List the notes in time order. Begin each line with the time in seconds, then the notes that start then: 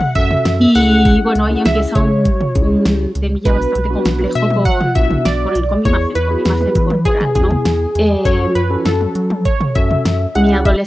Already playing: F#5
0.01 mid tom
0.15 F#2 C#4 F#4 A4 E5, kick, closed hi-hat
0.31 mid tom
0.45 F#2, snare, closed hi-hat
0.75 C#2 C#4 E4 G#4 F#5, closed hi-hat
1.05 kick, closed hi-hat
1.35 C#2, closed hi-hat
1.50 C#4 E4 G#4
1.65 C#2 E5, snare, closed hi-hat
1.95 C#3 C#5, kick, closed hi-hat
2.25 kick, closed hi-hat
2.41 mid tom
2.55 C#2 C#4 E4 G#4, kick, closed hi-hat
2.85 C#2, snare, closed hi-hat
3.15 C#2, closed hi-hat
3.45 B1 B3 D4 F#4 B4, kick, closed hi-hat
3.75 B1, closed hi-hat
3.90 B3 D4 F#4
4.05 B1, snare, closed hi-hat
4.21 mid tom
4.35 B2 E5, closed hi-hat
4.50 mid tom
4.65 F#5, kick, closed hi-hat
4.81 mid tom
4.95 B1 B3 D4 F#4 E5, kick, closed hi-hat
5.11 mid tom
5.25 B1 D5, snare, closed hi-hat
5.55 B1, closed hi-hat
5.85 E2 B3 E4 G#4 C#5, kick, closed hi-hat
6.15 E2 B4, closed hi-hat
6.30 B3 E4 G#4
6.45 E2, snare, closed hi-hat
6.61 mid tom
6.75 E3, kick, closed hi-hat
6.90 mid tom
7.05 G#4, kick, closed hi-hat
7.21 mid tom
7.35 E2 B3 E4 G#4, kick, closed hi-hat
7.51 mid tom
7.65 E2, snare, closed hi-hat
7.95 E2, closed hi-hat
8.25 F#2 C#4 F#4 A4 C#5, kick, closed hi-hat
8.55 F#2 B4, closed hi-hat
8.70 C#4 F#4 A4
8.85 F#2 A4, snare, closed hi-hat
9.01 mid tom
9.15 F#3, closed hi-hat
9.30 mid tom
9.45 C#5, kick, closed hi-hat
9.61 mid tom
9.75 F#2 C#4 F#4 A4 E5, kick, closed hi-hat
9.91 mid tom
10.05 F#2, snare, closed hi-hat
10.35 C#2 C#4 E4 G#4 F#5, closed hi-hat
10.65 E5, kick, closed hi-hat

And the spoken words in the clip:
Y bueno, ahí empieza un, un temilla bastante complejo con, con, con, mi imagen, con mi imagen corporal, ¿no? Eh, mi